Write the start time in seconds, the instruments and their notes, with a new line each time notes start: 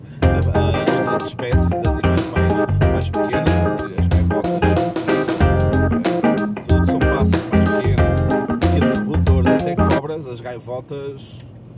0.22 fingered electric bass F1, hollow-body jazz guitar D#3 G#3 C4 G4, tonewheel organ F3, kick, closed hi-hat
0.42 closed hi-hat
0.54 fingered electric bass F1, tonewheel organ G#3 D#4 G4, muted hollow-body jazz guitar stroke, closed hi-hat
0.74 hollow-body jazz guitar D#3 G#3 C4 G4, tonewheel organ D#4 G4
0.86 hollow-body jazz guitar D#3 G#3 C4 G4, tonewheel organ F3, snare, closed hi-hat
1.07 tonewheel organ G#3 D#4 G4
1.19 tonewheel organ D#4 G4, muted hollow-body jazz guitar stroke, closed hi-hat
1.39 muted hollow-body jazz guitar stroke
1.51 fingered electric bass F2, tonewheel organ D#4 G4, muted hollow-body jazz guitar stroke, kick, closed hi-hat
1.72 tonewheel organ F3, muted hollow-body jazz guitar stroke
1.85 tonewheel organ D#4 G4, muted fingered electric bass stroke, kick, closed hi-hat
2.04 fingered electric bass F2, hollow-body jazz guitar D#3 G#3 C4 G4
2.17 muted hollow-body jazz guitar stroke, snare, closed hi-hat
2.36 fingered electric bass F2, hollow-body jazz guitar D#3 G#3 C4 G4
2.50 tonewheel organ G#3 D#4 G4, muted hollow-body jazz guitar stroke, closed hi-hat
2.69 fingered electric bass G1, muted hollow-body jazz guitar stroke
2.81 fingered electric bass F1, hollow-body jazz guitar D#3 G#3 C4 G4, tonewheel organ F3, kick, closed hi-hat
3.01 closed hi-hat
3.13 tonewheel organ G#3 D#4 G4, muted hollow-body jazz guitar stroke, closed hi-hat
3.33 hollow-body jazz guitar D#3 G#3 C4 G#4, tonewheel organ D#4 G4, muted fingered electric bass stroke
3.46 fingered electric bass F2, hollow-body jazz guitar D#3 G#3 C4 G#4, tonewheel organ F3, snare, closed hi-hat
3.65 tonewheel organ G#3 D#4 G4
3.78 tonewheel organ D#4 G4, muted hollow-body jazz guitar stroke, muted fingered electric bass stroke, closed hi-hat
3.98 fingered electric bass F2, muted hollow-body jazz guitar stroke
4.11 fingered electric bass F2, muted hollow-body jazz guitar stroke, kick, snare, closed hi-hat
4.30 tonewheel organ G#3 D#4 G4, muted hollow-body jazz guitar stroke
4.44 tonewheel organ F3, muted fingered electric bass stroke, snare, closed hi-hat
4.62 fingered electric bass F2, hollow-body jazz guitar D#3 G#3 C4 G#4, tonewheel organ G#3 D#4 G4
4.75 tonewheel organ F3, muted hollow-body jazz guitar stroke, snare, closed hi-hat
4.96 snare
5.08 hollow-body jazz guitar D#3 G#3 C4 G4, tonewheel organ G#3 D#4 G4, snare, open hi-hat
5.28 tonewheel organ D#4 G4, muted hollow-body jazz guitar stroke, snare
5.40 fingered electric bass F1, hollow-body jazz guitar D#3 G#3 C4 G4, tonewheel organ F3, kick, closed hi-hat
5.59 muted clean electric guitar stroke, closed hi-hat
5.72 fingered electric bass F1, tonewheel organ G#3 D#4 G4, clean electric guitar C4, closed hi-hat
5.91 clean electric guitar A#3, tonewheel organ D#4 G4, muted hollow-body jazz guitar stroke
6.04 tonewheel organ F3, muted clean electric guitar stroke, muted hollow-body jazz guitar stroke, snare, clap, closed hi-hat
6.23 hollow-body jazz guitar D#3 G#3 C4 G4, tonewheel organ G#3 D#4 G4, clean electric guitar A#3
6.36 clean electric guitar G#3, tonewheel organ D#4 G4, muted hollow-body jazz guitar stroke, closed hi-hat
6.57 muted hollow-body jazz guitar stroke
6.69 fingered electric bass F2, tonewheel organ D#4 G4, kick, closed hi-hat
6.88 tonewheel organ F3, clean electric guitar C4, muted hollow-body jazz guitar stroke
7.00 hollow-body jazz guitar D#3 G#3 C4 G4, tonewheel organ D#4 G4, muted clean electric guitar stroke, muted fingered electric bass stroke, kick, closed hi-hat
7.19 fingered electric bass F2, clean electric guitar G#3, muted hollow-body jazz guitar stroke
7.33 muted hollow-body jazz guitar stroke, snare, clap, closed hi-hat
7.52 fingered electric bass F2, hollow-body jazz guitar D#3 G#3 C4 G4, clean electric guitar G#3
7.65 tonewheel organ G#3 D#4 G4, muted clean electric guitar stroke, open hi-hat
7.84 fingered electric bass G1, clean electric guitar F3, muted hollow-body jazz guitar stroke
7.98 fingered electric bass F1, hollow-body jazz guitar D#3 G#3 C4 G4, tonewheel organ F3, kick, closed hi-hat
8.16 muted clean electric guitar stroke, closed hi-hat
8.29 tonewheel organ G#3 D#4 G4, clean electric guitar C4, closed hi-hat
8.48 clean electric guitar A#3, tonewheel organ D#4 G4, muted hollow-body jazz guitar stroke, muted fingered electric bass stroke
8.61 fingered electric bass F2, tonewheel organ F3, muted clean electric guitar stroke, muted hollow-body jazz guitar stroke, snare, clap, closed hi-hat
8.81 hollow-body jazz guitar D#3 G#3 C4 G4, tonewheel organ G#3 D#4 G4, clean electric guitar A#3
8.93 clean electric guitar G#3, tonewheel organ D#4 G4, muted hollow-body jazz guitar stroke, muted fingered electric bass stroke, closed hi-hat
9.14 fingered electric bass F2, muted hollow-body jazz guitar stroke
9.27 fingered electric bass F2, muted hollow-body jazz guitar stroke, kick, closed hi-hat
9.45 hollow-body jazz guitar D#3 G#3 C4 G#4, tonewheel organ G#3 D#4 G4, clean electric guitar C4
9.58 tonewheel organ F3, muted clean electric guitar stroke, muted hollow-body jazz guitar stroke, muted fingered electric bass stroke, closed hi-hat
9.78 fingered electric bass F2, clean electric guitar G#3, tonewheel organ G#3 D#4 G4, muted hollow-body jazz guitar stroke
9.91 hollow-body jazz guitar D#3 G#3 C4 G4, snare, clap, closed hi-hat